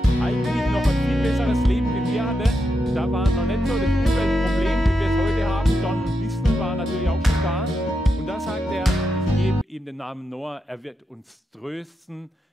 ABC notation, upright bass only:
X:1
M:4/4
L:1/16
Q:1/4=75
K:B
V:1 name="Upright bass" clef=bass
B,,,3 B,,, B,,,4 B,,,4 C,,2 C,,2 | F,,,3 F,,, F,,,4 F,,,4 A,,,2 A,,,2 | D,,3 D,, D,,4 D,,4 F,,2 G,,,2 |]